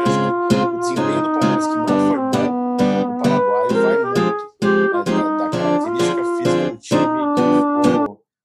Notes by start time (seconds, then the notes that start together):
Already playing: F4
0.05 G#2 C#3 G#3 C4 F4 G#4
0.50 G#2 C#3 G#3 C4 F4 G#4
0.96 G#2 C#3 G#3 C4 D#4 F4 G#4
1.41 G#2 C#3 G#3 C4 F4 G#4
1.87 G2 D3 G3 B3 D4 G4
2.16 C4
2.33 G2 D3 G3 B3 D4 G4
2.78 G2 D3 G3 B3 D4 G4
3.24 G2 D3 G3 B3 D4 G4 B4
3.69 F3 G#3 C4 G4
3.74 A#4
4.04 G#4
4.15 F3 G#3 C4 G4
4.62 F3 G#3 C4 G4
4.93 F4
5.06 F3 G#3 C4 D#4 G4
5.52 D3 F3 C4 D4 G#4
5.86 F4
5.99 D3 F3 C4 D4 G#4
6.45 D3 F3 C4 D4 G#4
6.91 D3 F3 C4 D4 D#4 G#4
7.22 D4
7.37 G2 D3 F3 B3 D4 G4
7.84 G2 D3 F3 B3 D4 G4